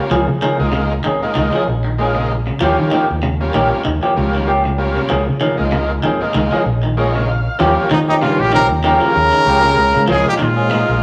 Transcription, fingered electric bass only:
0, 0, Header, 1, 3, 480
1, 0, Start_track
1, 0, Tempo, 623701
1, 86, Time_signature, 4, 2, 24, 8
1, 8482, End_track
2, 0, Start_track
2, 0, Title_t, "Fingered electric bass"
2, 0, Program_c, 0, 33
2, 86, Note_on_c, 0, 37, 83
2, 201, Note_off_c, 0, 37, 0
2, 216, Note_on_c, 0, 49, 74
2, 423, Note_off_c, 0, 49, 0
2, 457, Note_on_c, 0, 37, 76
2, 755, Note_off_c, 0, 37, 0
2, 810, Note_on_c, 0, 32, 79
2, 924, Note_off_c, 0, 32, 0
2, 1053, Note_on_c, 0, 37, 95
2, 1165, Note_off_c, 0, 37, 0
2, 1293, Note_on_c, 0, 34, 86
2, 1907, Note_off_c, 0, 34, 0
2, 2012, Note_on_c, 0, 39, 88
2, 2125, Note_off_c, 0, 39, 0
2, 2147, Note_on_c, 0, 51, 80
2, 2351, Note_off_c, 0, 51, 0
2, 2389, Note_on_c, 0, 39, 81
2, 2683, Note_off_c, 0, 39, 0
2, 2733, Note_on_c, 0, 34, 85
2, 2846, Note_off_c, 0, 34, 0
2, 2974, Note_on_c, 0, 39, 95
2, 3087, Note_off_c, 0, 39, 0
2, 3212, Note_on_c, 0, 37, 89
2, 3826, Note_off_c, 0, 37, 0
2, 3935, Note_on_c, 0, 37, 91
2, 4047, Note_off_c, 0, 37, 0
2, 4071, Note_on_c, 0, 49, 78
2, 4273, Note_off_c, 0, 49, 0
2, 4304, Note_on_c, 0, 37, 86
2, 4599, Note_off_c, 0, 37, 0
2, 4658, Note_on_c, 0, 32, 87
2, 4769, Note_off_c, 0, 32, 0
2, 4888, Note_on_c, 0, 37, 95
2, 5003, Note_off_c, 0, 37, 0
2, 5125, Note_on_c, 0, 34, 90
2, 5741, Note_off_c, 0, 34, 0
2, 5853, Note_on_c, 0, 39, 98
2, 5965, Note_off_c, 0, 39, 0
2, 6088, Note_on_c, 0, 51, 92
2, 6461, Note_on_c, 0, 34, 79
2, 6473, Note_off_c, 0, 51, 0
2, 6698, Note_off_c, 0, 34, 0
2, 6698, Note_on_c, 0, 39, 81
2, 6904, Note_off_c, 0, 39, 0
2, 7048, Note_on_c, 0, 39, 80
2, 7161, Note_off_c, 0, 39, 0
2, 7282, Note_on_c, 0, 37, 93
2, 7488, Note_off_c, 0, 37, 0
2, 7525, Note_on_c, 0, 37, 86
2, 7640, Note_off_c, 0, 37, 0
2, 7663, Note_on_c, 0, 44, 84
2, 7752, Note_off_c, 0, 44, 0
2, 7771, Note_on_c, 0, 37, 97
2, 7883, Note_off_c, 0, 37, 0
2, 8013, Note_on_c, 0, 46, 86
2, 8328, Note_off_c, 0, 46, 0
2, 8382, Note_on_c, 0, 34, 92
2, 8482, Note_off_c, 0, 34, 0
2, 8482, End_track
3, 0, Start_track
3, 0, Title_t, "Muted fingered electric bass strokes"
3, 944, Note_on_c, 9, 29, 35
3, 1021, Note_off_c, 9, 29, 0
3, 2871, Note_on_c, 9, 29, 34
3, 2948, Note_off_c, 9, 29, 0
3, 4786, Note_on_c, 9, 29, 38
3, 4863, Note_off_c, 9, 29, 0
3, 8482, End_track
0, 0, End_of_file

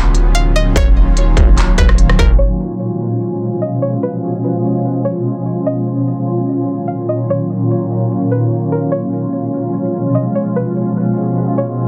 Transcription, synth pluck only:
0, 0, Header, 1, 2, 480
1, 0, Start_track
1, 0, Tempo, 408163
1, 894, Time_signature, 4, 2, 24, 8
1, 13969, End_track
2, 0, Start_track
2, 0, Title_t, "Synth pluck"
2, 0, Program_c, 0, 84
2, 408, Note_on_c, 0, 77, 83
2, 639, Note_off_c, 0, 77, 0
2, 656, Note_on_c, 0, 75, 76
2, 883, Note_off_c, 0, 75, 0
2, 907, Note_on_c, 0, 73, 119
2, 1352, Note_off_c, 0, 73, 0
2, 2096, Note_on_c, 0, 71, 85
2, 2547, Note_off_c, 0, 71, 0
2, 2576, Note_on_c, 0, 70, 74
2, 2803, Note_off_c, 0, 70, 0
2, 2805, Note_on_c, 0, 73, 105
2, 3261, Note_off_c, 0, 73, 0
2, 4254, Note_on_c, 0, 75, 72
2, 4482, Note_off_c, 0, 75, 0
2, 4494, Note_on_c, 0, 73, 74
2, 4722, Note_off_c, 0, 73, 0
2, 4739, Note_on_c, 0, 71, 100
2, 5188, Note_off_c, 0, 71, 0
2, 5936, Note_on_c, 0, 73, 82
2, 6612, Note_off_c, 0, 73, 0
2, 6662, Note_on_c, 0, 75, 106
2, 7110, Note_off_c, 0, 75, 0
2, 8087, Note_on_c, 0, 77, 80
2, 8318, Note_off_c, 0, 77, 0
2, 8337, Note_on_c, 0, 75, 73
2, 8564, Note_off_c, 0, 75, 0
2, 8587, Note_on_c, 0, 73, 114
2, 9032, Note_off_c, 0, 73, 0
2, 9776, Note_on_c, 0, 71, 82
2, 10227, Note_off_c, 0, 71, 0
2, 10256, Note_on_c, 0, 70, 66
2, 10483, Note_off_c, 0, 70, 0
2, 10487, Note_on_c, 0, 73, 100
2, 10941, Note_off_c, 0, 73, 0
2, 11933, Note_on_c, 0, 75, 70
2, 12162, Note_off_c, 0, 75, 0
2, 12175, Note_on_c, 0, 73, 69
2, 12403, Note_off_c, 0, 73, 0
2, 12421, Note_on_c, 0, 71, 101
2, 12869, Note_off_c, 0, 71, 0
2, 13617, Note_on_c, 0, 73, 82
2, 13969, Note_off_c, 0, 73, 0
2, 13969, End_track
0, 0, End_of_file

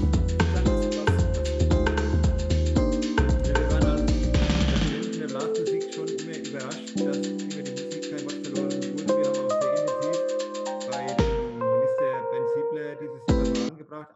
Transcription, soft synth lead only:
0, 0, Header, 1, 2, 480
1, 0, Start_track
1, 0, Tempo, 526316
1, 602, Time_signature, 4, 2, 24, 8
1, 12483, End_track
2, 0, Start_track
2, 0, Title_t, "Soft synth lead"
2, 0, Program_c, 0, 80
2, 4450, Note_on_c, 0, 69, 101
2, 4830, Note_on_c, 0, 72, 99
2, 4844, Note_off_c, 0, 69, 0
2, 4926, Note_off_c, 0, 72, 0
2, 4931, Note_on_c, 0, 69, 94
2, 5150, Note_off_c, 0, 69, 0
2, 5171, Note_on_c, 0, 67, 89
2, 5613, Note_off_c, 0, 67, 0
2, 8291, Note_on_c, 0, 72, 94
2, 8667, Note_on_c, 0, 75, 102
2, 8681, Note_off_c, 0, 72, 0
2, 8767, Note_on_c, 0, 74, 103
2, 8781, Note_off_c, 0, 75, 0
2, 9007, Note_on_c, 0, 72, 91
2, 9021, Note_off_c, 0, 74, 0
2, 9485, Note_off_c, 0, 72, 0
2, 10210, Note_on_c, 0, 70, 108
2, 10559, Note_off_c, 0, 70, 0
2, 10588, Note_on_c, 0, 72, 108
2, 10902, Note_off_c, 0, 72, 0
2, 10928, Note_on_c, 0, 72, 103
2, 11055, Note_off_c, 0, 72, 0
2, 11066, Note_on_c, 0, 70, 94
2, 11848, Note_off_c, 0, 70, 0
2, 12483, End_track
0, 0, End_of_file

